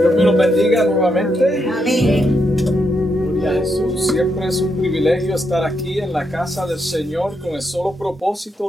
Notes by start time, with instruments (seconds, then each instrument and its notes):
Already playing: grand piano F#2 F#3 D#4 F#4 B4, flute B4
0.19 grand piano F#3
0.54 grand piano D#4
0.91 grand piano B4
1.28 grand piano F#4
1.65 grand piano D#4
1.99 grand piano F#1 C#2, flute F#4
3.40 grand piano F#4 A#4 C#5